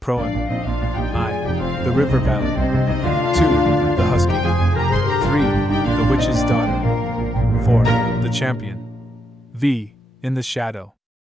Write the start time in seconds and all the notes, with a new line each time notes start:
0.17 A#1 A#2 A#3 D4 D5 F5
0.26 F3
0.33 A#1 A#2 C4
0.42 F4
0.48 A#1 A#2 C4 D#4 C5 D#5
0.58 F4
0.65 A#1 A#2 D4 F4 D5 F5
0.73 C6
0.81 A#1 A#2 C5
0.90 F4
0.96 A#1 A#2 C4 D#4 G4 G5
1.06 F3
1.12 F1 F2 F4 G#4 G#5
1.21 C3
1.29 C4
1.37 F4
1.45 F1 F2 D#4 G4 C5 G5
1.53 F4
1.60 F1 F2 C4 F4 C5 F5
1.68 C6
1.77 F1 F2
1.84 F4
1.91 F1 F2 G#3 C4 C5
2.00 C3
2.08 C2 C3 C4 D#4 D#5
2.16 G3
2.24 C2 C3 C4
2.33 G4
2.39 C2 C3 A#3 D4 C5 D5
2.48 G4
2.55 C2 C3 G3 C4 C5 D#5 G5
2.64 C6
2.71 C2 C3 C5
2.79 G4
2.87 C2 C3 C4 D#4 D#5
2.95 G3
3.02 D2 D3 D4 F4 F5
3.11 A#3
3.19 C4
3.34 D2 D3 A#4
3.42 C5
3.50 D2 D3 D5 F5
3.58 A#5
3.66 D2 D3 C5
3.73 A#4
3.81 D2 D3 F4
3.89 A#3
3.97 F1 F2 C4 F4 C5 F5
4.04 C3
4.13 F1 F2 C4
4.21 F4
4.28 F1 F2 D#4 G4 G#4 G5
4.37 C5
4.44 F1 F2 F4 G#4 F5 G#5
4.53 G#5
4.60 F1 F2 C5
4.69 G#4
4.75 F1 F2 F4 G4 A#4 A#5
4.84 C3
4.90 G1 G2 G#4 A#4 C5 C6
4.99 D3
5.06 A#3 G4 A#4 A#5
5.14 D4
5.22 G1 G2 D4 F4 A#4 F5
5.30 D4
5.38 G1 G2 D4 G4 D5 G5
5.46 A#5
5.53 G1 G2 A#4
5.61 D4
5.69 G1 G2 A#3 D#4 G4 G5
5.78 D3
5.85 A#1 A#2 D4 F4 D5 F5
5.95 F3
6.02 A#1 A#2 C4
6.10 D4
6.17 A#1 A#2 C4 D#4 A#4 D#5
6.26 C5
6.32 A#1 A#2 A#3 D4 D5 G5
6.41 A#5
6.49 A#1 A#2 C5
6.58 A#4
6.66 A#1 A#2 G#3 C4 D4 C5
6.75 F3
6.82 A#1 A#2 F3 A#3 A#4 F5
6.92 F3
7.02 A#2
7.08 A#2 F4
7.16 A#1 A#2 A#4
7.25 A#2
7.33 A#1 A#2 F5 G5
7.41 A#2 A#5
7.49 A#1 A#2 C5 F5
7.54 A#2
7.60 A#4
7.66 A#2 F4 D#5
7.70 A#1 A#2
7.77 A#2 F3
7.82 A#3 D4
7.86 A#1 A#2 F4 A#4 A#5
7.93 F5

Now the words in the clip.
Proem. I. The River Valley. 2. The Husking. 3. The Witch's Daughter. 4. The Champion. V. In the Shadow.